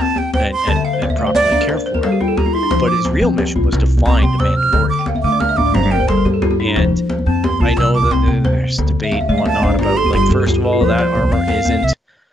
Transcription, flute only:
0, 0, Header, 1, 2, 480
1, 0, Start_track
1, 0, Key_signature, -1, "major"
1, 0, Tempo, 337838
1, 959, Time_signature, 12, 3, 24, 8
1, 16953, End_track
2, 0, Start_track
2, 0, Title_t, "Flute"
2, 0, Program_c, 0, 73
2, 23, Note_on_c, 0, 81, 105
2, 258, Note_on_c, 0, 79, 91
2, 279, Note_off_c, 0, 81, 0
2, 481, Note_off_c, 0, 79, 0
2, 490, Note_on_c, 0, 79, 98
2, 708, Note_off_c, 0, 79, 0
2, 734, Note_on_c, 0, 84, 95
2, 979, Note_on_c, 0, 81, 96
2, 1000, Note_off_c, 0, 84, 0
2, 1203, Note_on_c, 0, 77, 86
2, 1225, Note_off_c, 0, 81, 0
2, 1442, Note_off_c, 0, 77, 0
2, 1923, Note_on_c, 0, 74, 115
2, 2370, Note_off_c, 0, 74, 0
2, 2904, Note_on_c, 0, 77, 80
2, 3149, Note_on_c, 0, 79, 76
2, 3170, Note_off_c, 0, 77, 0
2, 3369, Note_on_c, 0, 82, 90
2, 3391, Note_off_c, 0, 79, 0
2, 3602, Note_on_c, 0, 84, 105
2, 3623, Note_off_c, 0, 82, 0
2, 4086, Note_on_c, 0, 86, 92
2, 4107, Note_off_c, 0, 84, 0
2, 4326, Note_off_c, 0, 86, 0
2, 5771, Note_on_c, 0, 82, 89
2, 5950, Note_on_c, 0, 86, 62
2, 5971, Note_off_c, 0, 82, 0
2, 6006, Note_on_c, 0, 84, 90
2, 6027, Note_off_c, 0, 86, 0
2, 6244, Note_on_c, 0, 88, 97
2, 6265, Note_off_c, 0, 84, 0
2, 6483, Note_on_c, 0, 89, 114
2, 6505, Note_off_c, 0, 88, 0
2, 6947, Note_off_c, 0, 89, 0
2, 6955, Note_on_c, 0, 86, 94
2, 7184, Note_off_c, 0, 86, 0
2, 7430, Note_on_c, 0, 86, 91
2, 7673, Note_on_c, 0, 89, 89
2, 7694, Note_off_c, 0, 86, 0
2, 7911, Note_on_c, 0, 86, 100
2, 7932, Note_off_c, 0, 89, 0
2, 8163, Note_on_c, 0, 82, 89
2, 8184, Note_off_c, 0, 86, 0
2, 8402, Note_on_c, 0, 79, 83
2, 8424, Note_off_c, 0, 82, 0
2, 8641, Note_on_c, 0, 84, 79
2, 8662, Note_off_c, 0, 79, 0
2, 8883, Note_off_c, 0, 84, 0
2, 10331, Note_on_c, 0, 81, 76
2, 10571, Note_on_c, 0, 84, 92
2, 10593, Note_off_c, 0, 81, 0
2, 10810, Note_on_c, 0, 81, 93
2, 10831, Note_off_c, 0, 84, 0
2, 11051, Note_on_c, 0, 88, 103
2, 11072, Note_off_c, 0, 81, 0
2, 11276, Note_off_c, 0, 88, 0
2, 11285, Note_on_c, 0, 86, 88
2, 11536, Note_on_c, 0, 84, 81
2, 11557, Note_off_c, 0, 86, 0
2, 11768, Note_off_c, 0, 84, 0
2, 13204, Note_on_c, 0, 77, 72
2, 13425, Note_off_c, 0, 77, 0
2, 13451, Note_on_c, 0, 81, 89
2, 13687, Note_on_c, 0, 77, 88
2, 13708, Note_off_c, 0, 81, 0
2, 13922, Note_off_c, 0, 77, 0
2, 13937, Note_on_c, 0, 82, 88
2, 14164, Note_on_c, 0, 84, 99
2, 14186, Note_off_c, 0, 82, 0
2, 14401, Note_off_c, 0, 84, 0
2, 14412, Note_on_c, 0, 84, 97
2, 14628, Note_off_c, 0, 84, 0
2, 15364, Note_on_c, 0, 72, 86
2, 16090, Note_on_c, 0, 77, 85
2, 16112, Note_off_c, 0, 72, 0
2, 16822, Note_on_c, 0, 76, 94
2, 16843, Note_off_c, 0, 77, 0
2, 16953, Note_off_c, 0, 76, 0
2, 16953, End_track
0, 0, End_of_file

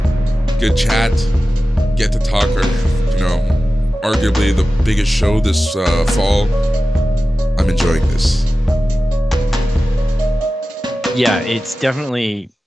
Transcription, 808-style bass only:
0, 0, Header, 1, 2, 480
1, 0, Start_track
1, 0, Tempo, 431655
1, 51, Time_signature, 4, 2, 24, 8
1, 13447, End_track
2, 0, Start_track
2, 0, Title_t, "808-style bass"
2, 0, Program_c, 0, 38
2, 51, Note_on_c, 0, 27, 112
2, 742, Note_off_c, 0, 27, 0
2, 771, Note_on_c, 0, 27, 104
2, 1232, Note_off_c, 0, 27, 0
2, 1250, Note_on_c, 0, 27, 106
2, 1481, Note_off_c, 0, 27, 0
2, 1492, Note_on_c, 0, 27, 109
2, 1952, Note_off_c, 0, 27, 0
2, 1971, Note_on_c, 0, 27, 111
2, 2663, Note_off_c, 0, 27, 0
2, 2691, Note_on_c, 0, 27, 102
2, 3152, Note_off_c, 0, 27, 0
2, 3171, Note_on_c, 0, 27, 105
2, 3862, Note_off_c, 0, 27, 0
2, 3891, Note_on_c, 0, 27, 113
2, 4352, Note_off_c, 0, 27, 0
2, 4611, Note_on_c, 0, 34, 105
2, 5072, Note_off_c, 0, 34, 0
2, 5090, Note_on_c, 0, 27, 104
2, 5321, Note_off_c, 0, 27, 0
2, 5332, Note_on_c, 0, 27, 107
2, 5792, Note_off_c, 0, 27, 0
2, 5811, Note_on_c, 0, 27, 109
2, 6051, Note_on_c, 0, 39, 101
2, 6067, Note_off_c, 0, 27, 0
2, 6279, Note_off_c, 0, 39, 0
2, 6531, Note_on_c, 0, 27, 107
2, 6771, Note_on_c, 0, 30, 102
2, 6788, Note_off_c, 0, 27, 0
2, 6891, Note_on_c, 0, 27, 95
2, 6908, Note_off_c, 0, 30, 0
2, 7005, Note_off_c, 0, 27, 0
2, 7010, Note_on_c, 0, 27, 107
2, 7702, Note_off_c, 0, 27, 0
2, 7731, Note_on_c, 0, 27, 116
2, 8422, Note_off_c, 0, 27, 0
2, 8451, Note_on_c, 0, 27, 100
2, 8912, Note_off_c, 0, 27, 0
2, 8930, Note_on_c, 0, 27, 105
2, 9161, Note_off_c, 0, 27, 0
2, 9171, Note_on_c, 0, 27, 113
2, 9632, Note_off_c, 0, 27, 0
2, 9651, Note_on_c, 0, 27, 114
2, 10342, Note_off_c, 0, 27, 0
2, 10371, Note_on_c, 0, 27, 105
2, 10832, Note_off_c, 0, 27, 0
2, 10850, Note_on_c, 0, 27, 103
2, 11542, Note_off_c, 0, 27, 0
2, 13447, End_track
0, 0, End_of_file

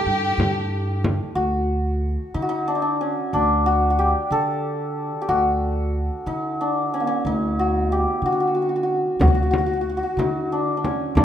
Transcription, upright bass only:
0, 0, Header, 1, 2, 480
1, 0, Start_track
1, 0, Tempo, 653239
1, 1004, Time_signature, 6, 3, 24, 8
1, 8259, End_track
2, 0, Start_track
2, 0, Title_t, "Upright bass"
2, 0, Program_c, 0, 32
2, 42, Note_on_c, 0, 43, 82
2, 238, Note_off_c, 0, 43, 0
2, 277, Note_on_c, 0, 43, 91
2, 864, Note_off_c, 0, 43, 0
2, 996, Note_on_c, 0, 38, 83
2, 1584, Note_off_c, 0, 38, 0
2, 1724, Note_on_c, 0, 50, 76
2, 2309, Note_off_c, 0, 50, 0
2, 2447, Note_on_c, 0, 38, 91
2, 3031, Note_off_c, 0, 38, 0
2, 3163, Note_on_c, 0, 50, 86
2, 3748, Note_off_c, 0, 50, 0
2, 3885, Note_on_c, 0, 38, 91
2, 4469, Note_off_c, 0, 38, 0
2, 4602, Note_on_c, 0, 50, 82
2, 5187, Note_off_c, 0, 50, 0
2, 5325, Note_on_c, 0, 38, 87
2, 5909, Note_off_c, 0, 38, 0
2, 6038, Note_on_c, 0, 50, 82
2, 6625, Note_off_c, 0, 50, 0
2, 6756, Note_on_c, 0, 38, 88
2, 7344, Note_off_c, 0, 38, 0
2, 7471, Note_on_c, 0, 50, 85
2, 8061, Note_off_c, 0, 50, 0
2, 8194, Note_on_c, 0, 38, 92
2, 8259, Note_off_c, 0, 38, 0
2, 8259, End_track
0, 0, End_of_file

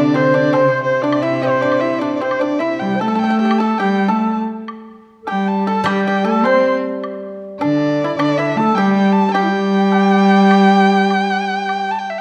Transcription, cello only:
0, 0, Header, 1, 2, 480
1, 0, Start_track
1, 0, Tempo, 588813
1, 923, Time_signature, 4, 2, 24, 8
1, 4776, Tempo, 580271
1, 8616, Tempo, 594059
1, 9991, End_track
2, 0, Start_track
2, 0, Title_t, "Cello"
2, 0, Program_c, 0, 42
2, 0, Note_on_c, 0, 50, 76
2, 449, Note_on_c, 0, 48, 85
2, 461, Note_off_c, 0, 50, 0
2, 2290, Note_on_c, 0, 55, 77
2, 2302, Note_off_c, 0, 48, 0
2, 2452, Note_off_c, 0, 55, 0
2, 2456, Note_on_c, 0, 57, 77
2, 3067, Note_off_c, 0, 57, 0
2, 3102, Note_on_c, 0, 55, 78
2, 3337, Note_on_c, 0, 57, 73
2, 3349, Note_off_c, 0, 55, 0
2, 3577, Note_off_c, 0, 57, 0
2, 4302, Note_on_c, 0, 55, 71
2, 4745, Note_off_c, 0, 55, 0
2, 4770, Note_on_c, 0, 55, 69
2, 5096, Note_on_c, 0, 57, 74
2, 5108, Note_off_c, 0, 55, 0
2, 5258, Note_on_c, 0, 60, 84
2, 5271, Note_off_c, 0, 57, 0
2, 5498, Note_off_c, 0, 60, 0
2, 6218, Note_on_c, 0, 50, 72
2, 6665, Note_off_c, 0, 50, 0
2, 6699, Note_on_c, 0, 50, 76
2, 7009, Note_on_c, 0, 57, 85
2, 7021, Note_off_c, 0, 50, 0
2, 7169, Note_off_c, 0, 57, 0
2, 7174, Note_on_c, 0, 55, 91
2, 7619, Note_off_c, 0, 55, 0
2, 7656, Note_on_c, 0, 55, 91
2, 9724, Note_off_c, 0, 55, 0
2, 9991, End_track
0, 0, End_of_file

